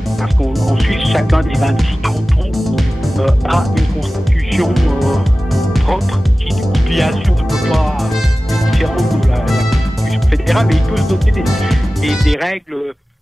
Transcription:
0.05 A2 E3 A3 C4 G4, open hi-hat
0.18 A2, closed hi-hat, high bongo
0.31 A1, kick, closed hi-hat
0.43 E3 A3 C4 A4, closed hi-hat
0.55 A2, open hi-hat, high conga
0.67 A2 E3 A3 C4 G4, closed hi-hat
0.80 A1, kick, snare, closed hi-hat
0.93 closed hi-hat
1.04 A2 E3 A3 C4 G4, open hi-hat, low conga
1.17 A2, closed hi-hat, high conga
1.29 A1 E3 A3 C4 G4, kick, closed hi-hat
1.42 closed hi-hat, high bongo
1.54 A2, open hi-hat, high bongo, low conga
1.66 A2 E3 A3 C4 G4, closed hi-hat
1.79 A1, kick, snare, closed hi-hat
1.91 closed hi-hat, high conga
2.03 A2 E3 A3 C4 G4, open hi-hat
2.16 A2, closed hi-hat
2.29 A1, kick, closed hi-hat
2.41 E3 A3 C4 A4, closed hi-hat
2.53 A2, open hi-hat, high conga
2.65 A2 E3 A3 C4 G4, closed hi-hat
2.78 A1, kick, snare, closed hi-hat
2.91 closed hi-hat
3.03 G2 F3 A3 B3 G4, open hi-hat, low conga
3.15 G2, closed hi-hat, high conga
3.28 G1 F3 A3 B3 G4, kick, closed hi-hat
3.40 closed hi-hat, high bongo
3.53 G2, open hi-hat, high bongo, low conga
3.65 G2 F3 A3 B3 G4, closed hi-hat
3.77 G1, kick, snare, closed hi-hat
3.89 closed hi-hat, high conga
4.02 G2 F3 A3 B3 G4, open hi-hat
4.14 G2, closed hi-hat, high bongo
4.27 G1, kick, closed hi-hat
4.39 F3 A3 B3 A4, closed hi-hat
4.52 G2, open hi-hat, high conga
4.64 G2 F3 A3 B3 G4, closed hi-hat
4.76 G1, kick, snare, closed hi-hat
4.89 closed hi-hat
5.01 G2 F3 A3 B3 G4, open hi-hat, low conga
5.13 G2, closed hi-hat, high conga
5.26 G1 F3 A3 B3 G4, kick, closed hi-hat
5.39 closed hi-hat, high bongo
5.51 G2, open hi-hat, high bongo, low conga
5.63 G2 F3 A3 B3 G4, closed hi-hat
5.76 G1, kick, snare, closed hi-hat
5.88 closed hi-hat, high conga
6.00 G2 F3 A3 B3 G4, open hi-hat
6.13 G2, closed hi-hat
6.25 G1, kick, closed hi-hat
6.37 F3 A3 B3 A4, closed hi-hat
6.50 G2, open hi-hat, high conga
6.62 G2 F3 A3 B3 G4, closed hi-hat
6.75 G1, kick, snare, closed hi-hat
6.88 closed hi-hat
6.99 G2 F3 A3 B3 G4, open hi-hat, low conga
7.12 G2, closed hi-hat, high conga
7.24 A1 E3 A3 C4 G4, kick, closed hi-hat, cabasa
7.37 closed hi-hat, high bongo, cabasa
7.49 A2 A4, open hi-hat, high bongo, low conga, cabasa
7.61 A2 E3 A3 C4 G4 A4, closed hi-hat, cabasa
7.74 A1, kick, snare, closed hi-hat, cabasa
7.87 closed hi-hat, high conga, cabasa
7.98 A2 E3 A3 C4 G4, open hi-hat, cabasa
8.11 A2 C5, closed hi-hat, high bongo, cabasa
8.24 A1, kick, closed hi-hat, cabasa
8.36 E3 A3 C4 A4, closed hi-hat, cabasa
8.48 A2 C5, open hi-hat, high conga, cabasa
8.60 A2 E3 A3 C4 G4 C5, closed hi-hat, cabasa
8.73 A1, kick, snare, closed hi-hat, cabasa
8.86 closed hi-hat, cabasa
8.98 A2 E3 A3 C4 G4, open hi-hat, low conga, cabasa
9.11 A2, closed hi-hat, high conga, cabasa
9.23 A1 E3 A3 C4 G4, kick, closed hi-hat, cabasa
9.35 closed hi-hat, high bongo, cabasa
9.47 A2 E5, open hi-hat, high bongo, low conga, cabasa
9.60 A2 E3 A3 C4 G4, closed hi-hat, cabasa
9.72 A1, kick, snare, closed hi-hat, cabasa
9.85 closed hi-hat, high conga, cabasa
9.97 A2 E3 A3 C4 G4, open hi-hat, cabasa
10.10 A2, closed hi-hat, cabasa
10.22 A1, kick, closed hi-hat, cabasa
10.34 E3 A3 C4 A4, closed hi-hat, cabasa
10.47 A2, open hi-hat, high conga, cabasa
10.59 A2 E3 A3 C4 G4, closed hi-hat, cabasa
10.72 A1, kick, snare, closed hi-hat, cabasa
10.84 closed hi-hat, cabasa
10.96 G2 F3 A3 B3 G4, open hi-hat, low conga, cabasa
11.09 G2, closed hi-hat, high conga, cabasa
11.21 G1 F3 A3 B3 G4, kick, closed hi-hat, cabasa
11.34 closed hi-hat, high bongo, cabasa
11.46 G2 A4, open hi-hat, high bongo, low conga, cabasa
11.58 G2 F3 A3 B3 G4 A4, closed hi-hat, cabasa
11.71 G1, kick, snare, closed hi-hat, cabasa
11.83 closed hi-hat, high conga, cabasa
11.95 G2 F3 A3 B3 G4, open hi-hat, cabasa
12.08 G2 B4, closed hi-hat, high bongo, cabasa
12.21 G1, kick, closed hi-hat, cabasa

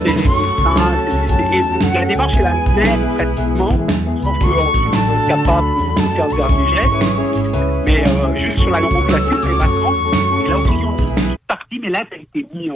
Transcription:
Already playing: D3 E3 A3 B3 D4 E4 A4 B4
0.07 E2 B5, snare
0.16 snare
0.25 F#2 F#3 A3 C#4 F#4 A4 C#6, kick, crash
0.42 snare
0.57 C#2, kick, closed hi-hat
0.68 C#4 F#4 A4
0.76 A5, finger snap, snare, closed hi-hat
0.95 C#4 F#4 A4
1.11 C#2, closed hi-hat
1.20 closed hi-hat
1.28 F#2 C#4 F#4 G#4 A5, kick, closed hi-hat
1.62 E2, closed hi-hat
1.71 C#4 F#4 A4
1.81 F#2 F#5, finger snap, snare, closed hi-hat
1.98 C#4 F#4 A4
2.14 D2 G#5, closed hi-hat
2.33 E2 E3 G#3 B3 E4 G#4 B4, kick, closed hi-hat
2.66 B1, kick, closed hi-hat
2.76 B3 E4 G#4
2.84 finger snap, snare, closed hi-hat
3.02 B3 E4 G#4
3.18 B1, closed hi-hat
3.37 B1 B3 E4 G#4, closed hi-hat
3.55 snare
3.70 E3, kick, closed hi-hat
3.79 B3 E4 G#4
3.88 E2, finger snap, snare, closed hi-hat
4.06 B3 E4 G#4
4.22 C#2 B5, closed hi-hat
4.40 D2 F#3 A3 D4 F#4 A4 C#6, kick, closed hi-hat
4.58 snare
4.74 A1, kick, closed hi-hat
4.83 D4 F#4 A4, closed hi-hat
4.93 A1 A5, finger snap, snare, closed hi-hat
5.11 D4 F#4 A4
5.26 D3, closed hi-hat
5.45 D2 D4 F#4 A4 B5, kick, closed hi-hat
5.79 E2, closed hi-hat
5.88 D4 F#4 A4
5.97 F#2 A5, finger snap, snare, closed hi-hat
6.14 D4 F#4 A4
6.30 B1 C#6, closed hi-hat
6.40 snare
6.48 C#2 E3 G#3 C#4 E4 G#4 C#5, kick, closed hi-hat
6.66 snare
6.82 G#1, kick, closed hi-hat
6.92 C#4 E4 B4, closed hi-hat
7.01 finger snap, snare, closed hi-hat
7.18 C#4 E4 G#4
7.35 G#1, closed hi-hat
7.44 closed hi-hat
7.53 C#2 C#4 E4 B4, closed hi-hat
7.87 B1, kick, closed hi-hat
7.96 C#4 E4 G#4
8.05 C#2, finger snap, snare, closed hi-hat
8.22 C#4 E4 G#4
8.39 E1, open hi-hat
8.49 snare
8.57 F#2 F#3 A3 C#4 F#4 A4 C#5 C#6, kick, closed hi-hat
8.91 C#2, kick, closed hi-hat
9.00 C#4 F#4 B4, closed hi-hat
9.09 E6, finger snap, snare, closed hi-hat
9.25 C#4 F#4 G#4
9.42 C#2 D6, closed hi-hat
9.51 closed hi-hat
9.60 F#2 C#4 F#4 A4, kick, closed hi-hat
9.64 C#6
9.94 E2, closed hi-hat
10.05 C#4 F#4 A4
10.13 F#2, finger snap, snare, closed hi-hat
10.31 C#4 F#4 A4
10.46 D2, closed hi-hat
10.56 snare
10.64 E2 E3 G#3 B3 E4 G#4 B4, kick, closed hi-hat
10.69 B5
10.98 B1, kick, closed hi-hat
11.07 B3 E4 G#4, closed hi-hat
11.17 finger snap, snare, closed hi-hat

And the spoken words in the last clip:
C'est les médecins, c'est les, la démarche est la même pratiquement, sauf qu'en Suisse, on doit être capable de, de, faire le dernier geste. Mais euh, juste sur la nomenclature, mais maintenant, et là aussi, on a une petite partie, mais là, ça a été mis en,